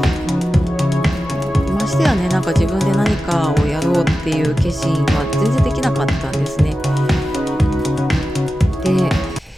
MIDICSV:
0, 0, Header, 1, 4, 480
1, 0, Start_track
1, 0, Key_signature, 4, "minor"
1, 0, Tempo, 504202
1, 514, Time_signature, 4, 2, 24, 8
1, 8935, End_track
2, 0, Start_track
2, 0, Title_t, "Analog synth pad"
2, 0, Program_c, 0, 89
2, 0, Note_on_c, 0, 63, 80
2, 0, Note_on_c, 0, 66, 71
2, 0, Note_on_c, 0, 71, 92
2, 493, Note_off_c, 0, 63, 0
2, 494, Note_off_c, 0, 66, 0
2, 494, Note_off_c, 0, 71, 0
2, 513, Note_on_c, 0, 64, 79
2, 514, Note_on_c, 0, 68, 74
2, 514, Note_on_c, 0, 73, 87
2, 2415, Note_off_c, 0, 73, 0
2, 2436, Note_on_c, 0, 71, 90
2, 4316, Note_off_c, 0, 64, 0
2, 4316, Note_off_c, 0, 68, 0
2, 4336, Note_off_c, 0, 71, 0
2, 4355, Note_on_c, 0, 64, 78
2, 4355, Note_on_c, 0, 68, 75
2, 4356, Note_on_c, 0, 73, 90
2, 6255, Note_off_c, 0, 68, 0
2, 6256, Note_off_c, 0, 64, 0
2, 6256, Note_off_c, 0, 73, 0
2, 6273, Note_on_c, 0, 66, 74
2, 6274, Note_on_c, 0, 63, 82
2, 6275, Note_on_c, 0, 71, 86
2, 8174, Note_off_c, 0, 66, 0
2, 8175, Note_off_c, 0, 63, 0
2, 8175, Note_off_c, 0, 71, 0
2, 8190, Note_on_c, 0, 68, 71
2, 8191, Note_on_c, 0, 64, 81
2, 8192, Note_on_c, 0, 73, 87
2, 8935, Note_off_c, 0, 64, 0
2, 8935, Note_off_c, 0, 68, 0
2, 8935, Note_off_c, 0, 73, 0
2, 8935, End_track
3, 0, Start_track
3, 0, Title_t, "Analog synth bass"
3, 0, Program_c, 1, 38
3, 33, Note_on_c, 1, 37, 88
3, 131, Note_off_c, 1, 37, 0
3, 272, Note_on_c, 1, 49, 100
3, 371, Note_off_c, 1, 49, 0
3, 512, Note_on_c, 1, 37, 103
3, 611, Note_off_c, 1, 37, 0
3, 752, Note_on_c, 1, 49, 99
3, 948, Note_off_c, 1, 49, 0
3, 993, Note_on_c, 1, 37, 96
3, 1091, Note_off_c, 1, 37, 0
3, 1232, Note_on_c, 1, 49, 100
3, 1428, Note_off_c, 1, 49, 0
3, 1474, Note_on_c, 1, 37, 101
3, 1669, Note_off_c, 1, 37, 0
3, 1714, Note_on_c, 1, 49, 86
3, 1812, Note_off_c, 1, 49, 0
3, 1834, Note_on_c, 1, 49, 96
3, 1932, Note_off_c, 1, 49, 0
3, 1953, Note_on_c, 1, 37, 91
3, 2051, Note_off_c, 1, 37, 0
3, 2192, Note_on_c, 1, 49, 102
3, 2291, Note_off_c, 1, 49, 0
3, 2433, Note_on_c, 1, 37, 96
3, 2531, Note_off_c, 1, 37, 0
3, 2673, Note_on_c, 1, 49, 106
3, 2869, Note_off_c, 1, 49, 0
3, 2914, Note_on_c, 1, 37, 94
3, 3012, Note_off_c, 1, 37, 0
3, 3151, Note_on_c, 1, 49, 101
3, 3348, Note_off_c, 1, 49, 0
3, 3395, Note_on_c, 1, 37, 98
3, 3492, Note_off_c, 1, 37, 0
3, 3633, Note_on_c, 1, 49, 101
3, 3731, Note_off_c, 1, 49, 0
3, 3752, Note_on_c, 1, 49, 90
3, 3851, Note_off_c, 1, 49, 0
3, 3874, Note_on_c, 1, 37, 74
3, 3972, Note_off_c, 1, 37, 0
3, 4113, Note_on_c, 1, 49, 99
3, 4211, Note_off_c, 1, 49, 0
3, 4355, Note_on_c, 1, 37, 95
3, 4452, Note_off_c, 1, 37, 0
3, 4591, Note_on_c, 1, 49, 103
3, 4788, Note_off_c, 1, 49, 0
3, 4833, Note_on_c, 1, 37, 96
3, 4931, Note_off_c, 1, 37, 0
3, 5071, Note_on_c, 1, 49, 98
3, 5268, Note_off_c, 1, 49, 0
3, 5313, Note_on_c, 1, 37, 104
3, 5509, Note_off_c, 1, 37, 0
3, 5552, Note_on_c, 1, 49, 87
3, 5651, Note_off_c, 1, 49, 0
3, 5671, Note_on_c, 1, 49, 95
3, 5770, Note_off_c, 1, 49, 0
3, 5792, Note_on_c, 1, 37, 93
3, 5891, Note_off_c, 1, 37, 0
3, 6032, Note_on_c, 1, 49, 104
3, 6131, Note_off_c, 1, 49, 0
3, 6272, Note_on_c, 1, 37, 101
3, 6371, Note_off_c, 1, 37, 0
3, 6511, Note_on_c, 1, 49, 107
3, 6708, Note_off_c, 1, 49, 0
3, 6752, Note_on_c, 1, 37, 97
3, 6851, Note_off_c, 1, 37, 0
3, 6991, Note_on_c, 1, 49, 98
3, 7188, Note_off_c, 1, 49, 0
3, 7232, Note_on_c, 1, 37, 98
3, 7428, Note_off_c, 1, 37, 0
3, 7473, Note_on_c, 1, 49, 83
3, 7571, Note_off_c, 1, 49, 0
3, 7593, Note_on_c, 1, 49, 97
3, 7691, Note_off_c, 1, 49, 0
3, 7712, Note_on_c, 1, 37, 91
3, 7811, Note_off_c, 1, 37, 0
3, 7951, Note_on_c, 1, 49, 101
3, 8050, Note_off_c, 1, 49, 0
3, 8192, Note_on_c, 1, 37, 102
3, 8291, Note_off_c, 1, 37, 0
3, 8433, Note_on_c, 1, 49, 103
3, 8628, Note_off_c, 1, 49, 0
3, 8673, Note_on_c, 1, 37, 102
3, 8771, Note_off_c, 1, 37, 0
3, 8935, End_track
4, 0, Start_track
4, 0, Title_t, "Drums"
4, 32, Note_on_c, 9, 38, 112
4, 32, Note_on_c, 9, 42, 48
4, 33, Note_on_c, 9, 36, 113
4, 127, Note_off_c, 9, 38, 0
4, 127, Note_off_c, 9, 42, 0
4, 129, Note_off_c, 9, 36, 0
4, 153, Note_on_c, 9, 42, 26
4, 248, Note_off_c, 9, 42, 0
4, 273, Note_on_c, 9, 42, 92
4, 368, Note_off_c, 9, 42, 0
4, 393, Note_on_c, 9, 42, 52
4, 489, Note_off_c, 9, 42, 0
4, 512, Note_on_c, 9, 42, 51
4, 513, Note_on_c, 9, 36, 115
4, 608, Note_off_c, 9, 42, 0
4, 609, Note_off_c, 9, 36, 0
4, 634, Note_on_c, 9, 42, 27
4, 729, Note_off_c, 9, 42, 0
4, 753, Note_on_c, 9, 42, 97
4, 848, Note_off_c, 9, 42, 0
4, 875, Note_on_c, 9, 42, 52
4, 970, Note_off_c, 9, 42, 0
4, 993, Note_on_c, 9, 36, 113
4, 995, Note_on_c, 9, 38, 117
4, 995, Note_on_c, 9, 42, 58
4, 1088, Note_off_c, 9, 36, 0
4, 1090, Note_off_c, 9, 38, 0
4, 1090, Note_off_c, 9, 42, 0
4, 1115, Note_on_c, 9, 42, 28
4, 1210, Note_off_c, 9, 42, 0
4, 1235, Note_on_c, 9, 42, 97
4, 1330, Note_off_c, 9, 42, 0
4, 1354, Note_on_c, 9, 42, 55
4, 1449, Note_off_c, 9, 42, 0
4, 1473, Note_on_c, 9, 36, 117
4, 1474, Note_on_c, 9, 42, 53
4, 1569, Note_off_c, 9, 36, 0
4, 1569, Note_off_c, 9, 42, 0
4, 1594, Note_on_c, 9, 42, 27
4, 1689, Note_off_c, 9, 42, 0
4, 1713, Note_on_c, 9, 42, 96
4, 1808, Note_off_c, 9, 42, 0
4, 1834, Note_on_c, 9, 42, 56
4, 1930, Note_off_c, 9, 42, 0
4, 1954, Note_on_c, 9, 36, 112
4, 1955, Note_on_c, 9, 38, 106
4, 1955, Note_on_c, 9, 42, 53
4, 2049, Note_off_c, 9, 36, 0
4, 2050, Note_off_c, 9, 38, 0
4, 2050, Note_off_c, 9, 42, 0
4, 2076, Note_on_c, 9, 42, 26
4, 2171, Note_off_c, 9, 42, 0
4, 2195, Note_on_c, 9, 42, 97
4, 2290, Note_off_c, 9, 42, 0
4, 2315, Note_on_c, 9, 42, 55
4, 2410, Note_off_c, 9, 42, 0
4, 2434, Note_on_c, 9, 36, 118
4, 2435, Note_on_c, 9, 42, 53
4, 2529, Note_off_c, 9, 36, 0
4, 2531, Note_off_c, 9, 42, 0
4, 2556, Note_on_c, 9, 42, 28
4, 2651, Note_off_c, 9, 42, 0
4, 2674, Note_on_c, 9, 42, 96
4, 2769, Note_off_c, 9, 42, 0
4, 2795, Note_on_c, 9, 42, 55
4, 2890, Note_off_c, 9, 42, 0
4, 2914, Note_on_c, 9, 36, 113
4, 2914, Note_on_c, 9, 38, 116
4, 2914, Note_on_c, 9, 42, 57
4, 3009, Note_off_c, 9, 36, 0
4, 3009, Note_off_c, 9, 38, 0
4, 3009, Note_off_c, 9, 42, 0
4, 3036, Note_on_c, 9, 42, 28
4, 3131, Note_off_c, 9, 42, 0
4, 3154, Note_on_c, 9, 42, 102
4, 3249, Note_off_c, 9, 42, 0
4, 3275, Note_on_c, 9, 42, 55
4, 3370, Note_off_c, 9, 42, 0
4, 3395, Note_on_c, 9, 36, 114
4, 3397, Note_on_c, 9, 38, 59
4, 3397, Note_on_c, 9, 42, 55
4, 3490, Note_off_c, 9, 36, 0
4, 3492, Note_off_c, 9, 38, 0
4, 3492, Note_off_c, 9, 42, 0
4, 3516, Note_on_c, 9, 42, 26
4, 3611, Note_off_c, 9, 42, 0
4, 3635, Note_on_c, 9, 42, 96
4, 3731, Note_off_c, 9, 42, 0
4, 3756, Note_on_c, 9, 42, 56
4, 3851, Note_off_c, 9, 42, 0
4, 3875, Note_on_c, 9, 36, 112
4, 3876, Note_on_c, 9, 38, 110
4, 3876, Note_on_c, 9, 42, 54
4, 3970, Note_off_c, 9, 36, 0
4, 3971, Note_off_c, 9, 38, 0
4, 3971, Note_off_c, 9, 42, 0
4, 3996, Note_on_c, 9, 42, 26
4, 4091, Note_off_c, 9, 42, 0
4, 4115, Note_on_c, 9, 42, 99
4, 4115, Note_on_c, 9, 48, 63
4, 4210, Note_off_c, 9, 42, 0
4, 4210, Note_off_c, 9, 48, 0
4, 4234, Note_on_c, 9, 42, 59
4, 4234, Note_on_c, 9, 47, 76
4, 4329, Note_off_c, 9, 42, 0
4, 4329, Note_off_c, 9, 47, 0
4, 4354, Note_on_c, 9, 36, 113
4, 4354, Note_on_c, 9, 42, 54
4, 4449, Note_off_c, 9, 42, 0
4, 4450, Note_off_c, 9, 36, 0
4, 4473, Note_on_c, 9, 42, 27
4, 4568, Note_off_c, 9, 42, 0
4, 4593, Note_on_c, 9, 42, 97
4, 4688, Note_off_c, 9, 42, 0
4, 4713, Note_on_c, 9, 42, 55
4, 4808, Note_off_c, 9, 42, 0
4, 4833, Note_on_c, 9, 38, 115
4, 4833, Note_on_c, 9, 42, 55
4, 4834, Note_on_c, 9, 36, 121
4, 4928, Note_off_c, 9, 38, 0
4, 4928, Note_off_c, 9, 42, 0
4, 4929, Note_off_c, 9, 36, 0
4, 4953, Note_on_c, 9, 42, 26
4, 5049, Note_off_c, 9, 42, 0
4, 5073, Note_on_c, 9, 42, 96
4, 5168, Note_off_c, 9, 42, 0
4, 5193, Note_on_c, 9, 42, 58
4, 5288, Note_off_c, 9, 42, 0
4, 5312, Note_on_c, 9, 42, 55
4, 5313, Note_on_c, 9, 36, 124
4, 5407, Note_off_c, 9, 42, 0
4, 5409, Note_off_c, 9, 36, 0
4, 5432, Note_on_c, 9, 42, 26
4, 5528, Note_off_c, 9, 42, 0
4, 5551, Note_on_c, 9, 42, 96
4, 5646, Note_off_c, 9, 42, 0
4, 5672, Note_on_c, 9, 42, 55
4, 5767, Note_off_c, 9, 42, 0
4, 5793, Note_on_c, 9, 36, 116
4, 5793, Note_on_c, 9, 38, 110
4, 5793, Note_on_c, 9, 42, 53
4, 5888, Note_off_c, 9, 36, 0
4, 5888, Note_off_c, 9, 38, 0
4, 5888, Note_off_c, 9, 42, 0
4, 5913, Note_on_c, 9, 42, 28
4, 6008, Note_off_c, 9, 42, 0
4, 6031, Note_on_c, 9, 42, 101
4, 6126, Note_off_c, 9, 42, 0
4, 6152, Note_on_c, 9, 42, 59
4, 6248, Note_off_c, 9, 42, 0
4, 6272, Note_on_c, 9, 42, 50
4, 6273, Note_on_c, 9, 36, 117
4, 6367, Note_off_c, 9, 42, 0
4, 6368, Note_off_c, 9, 36, 0
4, 6393, Note_on_c, 9, 42, 29
4, 6488, Note_off_c, 9, 42, 0
4, 6512, Note_on_c, 9, 42, 95
4, 6608, Note_off_c, 9, 42, 0
4, 6633, Note_on_c, 9, 42, 53
4, 6728, Note_off_c, 9, 42, 0
4, 6753, Note_on_c, 9, 36, 121
4, 6753, Note_on_c, 9, 38, 124
4, 6753, Note_on_c, 9, 42, 56
4, 6848, Note_off_c, 9, 36, 0
4, 6848, Note_off_c, 9, 38, 0
4, 6848, Note_off_c, 9, 42, 0
4, 6873, Note_on_c, 9, 42, 27
4, 6969, Note_off_c, 9, 42, 0
4, 6993, Note_on_c, 9, 42, 97
4, 7088, Note_off_c, 9, 42, 0
4, 7112, Note_on_c, 9, 42, 56
4, 7208, Note_off_c, 9, 42, 0
4, 7233, Note_on_c, 9, 36, 127
4, 7233, Note_on_c, 9, 42, 53
4, 7328, Note_off_c, 9, 36, 0
4, 7329, Note_off_c, 9, 42, 0
4, 7354, Note_on_c, 9, 42, 26
4, 7449, Note_off_c, 9, 42, 0
4, 7473, Note_on_c, 9, 42, 92
4, 7568, Note_off_c, 9, 42, 0
4, 7592, Note_on_c, 9, 42, 54
4, 7687, Note_off_c, 9, 42, 0
4, 7713, Note_on_c, 9, 36, 125
4, 7713, Note_on_c, 9, 38, 119
4, 7713, Note_on_c, 9, 42, 53
4, 7808, Note_off_c, 9, 36, 0
4, 7808, Note_off_c, 9, 38, 0
4, 7808, Note_off_c, 9, 42, 0
4, 7833, Note_on_c, 9, 42, 27
4, 7928, Note_off_c, 9, 42, 0
4, 7953, Note_on_c, 9, 42, 98
4, 8049, Note_off_c, 9, 42, 0
4, 8073, Note_on_c, 9, 42, 56
4, 8168, Note_off_c, 9, 42, 0
4, 8193, Note_on_c, 9, 36, 126
4, 8193, Note_on_c, 9, 42, 52
4, 8288, Note_off_c, 9, 36, 0
4, 8288, Note_off_c, 9, 42, 0
4, 8313, Note_on_c, 9, 42, 27
4, 8408, Note_off_c, 9, 42, 0
4, 8433, Note_on_c, 9, 42, 88
4, 8528, Note_off_c, 9, 42, 0
4, 8553, Note_on_c, 9, 42, 52
4, 8648, Note_off_c, 9, 42, 0
4, 8673, Note_on_c, 9, 36, 124
4, 8673, Note_on_c, 9, 38, 127
4, 8673, Note_on_c, 9, 42, 52
4, 8768, Note_off_c, 9, 36, 0
4, 8768, Note_off_c, 9, 38, 0
4, 8768, Note_off_c, 9, 42, 0
4, 8794, Note_on_c, 9, 42, 26
4, 8889, Note_off_c, 9, 42, 0
4, 8935, End_track
0, 0, End_of_file